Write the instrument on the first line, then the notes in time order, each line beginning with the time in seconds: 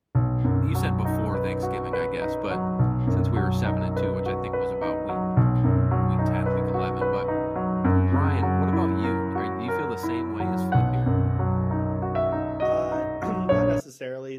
grand piano
0.15 B1
0.44 F#2
0.75 F#3
1.05 D#4
1.34 B4
1.63 F#4
1.93 B4
2.22 D#4
2.51 F#3
2.79 B1
3.07 F#2
3.36 F#3
3.65 D#4
3.96 B4
4.26 F#4
4.53 B4
4.82 D#4
5.09 F#3
5.37 B1
5.64 F#2
5.91 F#3
6.19 D#4
6.46 B4
6.74 F#4
7.01 B4
7.28 D#4
7.56 F#3
7.84 F#2
8.13 C#3
8.43 F#3
8.73 E4
9.04 A#4
9.35 F#4
9.68 A#4
10.03 E4
10.40 F#3
10.72 B1 F#5
11.06 F#2
11.39 F#3
11.71 D#4
12.02 F#4
12.15 E5
12.32 D#4
12.60 F#4 D#5
12.92 D#4
13.22 F#3
13.49 A#1 C#5